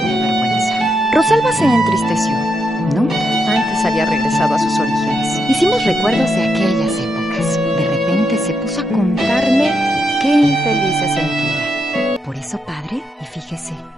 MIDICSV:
0, 0, Header, 1, 4, 480
1, 0, Start_track
1, 0, Key_signature, 2, "major"
1, 0, Tempo, 760456
1, 28, Time_signature, 4, 2, 24, 8
1, 7678, End_track
2, 0, Start_track
2, 0, Title_t, "Fiddle"
2, 0, Program_c, 0, 110
2, 39, Note_on_c, 0, 78, 100
2, 512, Note_on_c, 0, 81, 89
2, 521, Note_off_c, 0, 78, 0
2, 988, Note_on_c, 0, 83, 99
2, 997, Note_off_c, 0, 81, 0
2, 1279, Note_off_c, 0, 83, 0
2, 1283, Note_on_c, 0, 81, 99
2, 1739, Note_off_c, 0, 81, 0
2, 1955, Note_on_c, 0, 78, 109
2, 2242, Note_on_c, 0, 81, 107
2, 2252, Note_off_c, 0, 78, 0
2, 2724, Note_off_c, 0, 81, 0
2, 2733, Note_on_c, 0, 81, 96
2, 3217, Note_on_c, 0, 78, 102
2, 3226, Note_off_c, 0, 81, 0
2, 3871, Note_on_c, 0, 76, 99
2, 3880, Note_off_c, 0, 78, 0
2, 4167, Note_on_c, 0, 73, 82
2, 4177, Note_off_c, 0, 76, 0
2, 4340, Note_on_c, 0, 74, 81
2, 4349, Note_off_c, 0, 73, 0
2, 4641, Note_on_c, 0, 73, 84
2, 4651, Note_off_c, 0, 74, 0
2, 5604, Note_off_c, 0, 73, 0
2, 5788, Note_on_c, 0, 76, 108
2, 6087, Note_on_c, 0, 79, 113
2, 6097, Note_off_c, 0, 76, 0
2, 6567, Note_off_c, 0, 79, 0
2, 6573, Note_on_c, 0, 79, 103
2, 7043, Note_on_c, 0, 76, 99
2, 7053, Note_off_c, 0, 79, 0
2, 7532, Note_on_c, 0, 73, 86
2, 7542, Note_off_c, 0, 76, 0
2, 7678, Note_off_c, 0, 73, 0
2, 7678, End_track
3, 0, Start_track
3, 0, Title_t, "Steel-string acoustic guitar"
3, 0, Program_c, 1, 25
3, 14, Note_on_c, 1, 45, 72
3, 22, Note_on_c, 1, 66, 64
3, 319, Note_on_c, 1, 57, 59
3, 501, Note_off_c, 1, 45, 0
3, 803, Note_on_c, 1, 50, 61
3, 964, Note_off_c, 1, 66, 0
3, 987, Note_on_c, 1, 45, 69
3, 988, Note_off_c, 1, 50, 0
3, 991, Note_on_c, 1, 52, 59
3, 995, Note_off_c, 1, 57, 0
3, 995, Note_on_c, 1, 57, 54
3, 1001, Note_on_c, 1, 61, 57
3, 1005, Note_on_c, 1, 64, 63
3, 1282, Note_off_c, 1, 61, 0
3, 1289, Note_on_c, 1, 61, 57
3, 1457, Note_off_c, 1, 45, 0
3, 1754, Note_off_c, 1, 52, 0
3, 1757, Note_on_c, 1, 52, 59
3, 1929, Note_off_c, 1, 61, 0
3, 1943, Note_off_c, 1, 64, 0
3, 1945, Note_on_c, 1, 38, 77
3, 1945, Note_on_c, 1, 62, 69
3, 1963, Note_off_c, 1, 52, 0
3, 2093, Note_off_c, 1, 62, 0
3, 2093, Note_on_c, 1, 64, 52
3, 2252, Note_off_c, 1, 57, 0
3, 2252, Note_on_c, 1, 57, 61
3, 2418, Note_off_c, 1, 38, 0
3, 2724, Note_on_c, 1, 50, 63
3, 2896, Note_off_c, 1, 64, 0
3, 2903, Note_on_c, 1, 64, 69
3, 3199, Note_off_c, 1, 57, 0
3, 3207, Note_on_c, 1, 57, 58
3, 3694, Note_on_c, 1, 54, 57
3, 3867, Note_on_c, 1, 45, 70
3, 3868, Note_off_c, 1, 50, 0
3, 3868, Note_off_c, 1, 57, 0
3, 3872, Note_on_c, 1, 52, 61
3, 3873, Note_off_c, 1, 54, 0
3, 3876, Note_on_c, 1, 57, 63
3, 3878, Note_on_c, 1, 61, 62
3, 3881, Note_off_c, 1, 64, 0
3, 3883, Note_on_c, 1, 64, 69
3, 4170, Note_off_c, 1, 61, 0
3, 4348, Note_off_c, 1, 45, 0
3, 4651, Note_off_c, 1, 52, 0
3, 4654, Note_on_c, 1, 52, 66
3, 4826, Note_off_c, 1, 64, 0
3, 4829, Note_on_c, 1, 64, 64
3, 5123, Note_on_c, 1, 61, 58
3, 5609, Note_off_c, 1, 57, 0
3, 5616, Note_on_c, 1, 57, 62
3, 5765, Note_off_c, 1, 61, 0
3, 5772, Note_off_c, 1, 57, 0
3, 5799, Note_on_c, 1, 43, 79
3, 5805, Note_off_c, 1, 64, 0
3, 5808, Note_on_c, 1, 64, 75
3, 6106, Note_on_c, 1, 62, 60
3, 6125, Note_off_c, 1, 52, 0
3, 6264, Note_off_c, 1, 43, 0
3, 6578, Note_on_c, 1, 50, 69
3, 6761, Note_off_c, 1, 64, 0
3, 6764, Note_on_c, 1, 64, 66
3, 7055, Note_off_c, 1, 62, 0
3, 7062, Note_on_c, 1, 62, 60
3, 7227, Note_off_c, 1, 50, 0
3, 7543, Note_on_c, 1, 59, 58
3, 7678, Note_off_c, 1, 59, 0
3, 7678, Note_off_c, 1, 62, 0
3, 7678, Note_off_c, 1, 64, 0
3, 7678, End_track
4, 0, Start_track
4, 0, Title_t, "Muted steel-string acoustic guitar strokes"
4, 513, Note_on_c, 9, 29, 64
4, 577, Note_off_c, 9, 29, 0
4, 1462, Note_on_c, 9, 29, 62
4, 1525, Note_off_c, 9, 29, 0
4, 2425, Note_on_c, 9, 29, 63
4, 2488, Note_off_c, 9, 29, 0
4, 3381, Note_on_c, 9, 29, 62
4, 3444, Note_off_c, 9, 29, 0
4, 4351, Note_on_c, 9, 29, 65
4, 4414, Note_off_c, 9, 29, 0
4, 5305, Note_on_c, 9, 29, 67
4, 5368, Note_off_c, 9, 29, 0
4, 6272, Note_on_c, 9, 29, 67
4, 6335, Note_off_c, 9, 29, 0
4, 7235, Note_on_c, 9, 29, 71
4, 7298, Note_off_c, 9, 29, 0
4, 7678, End_track
0, 0, End_of_file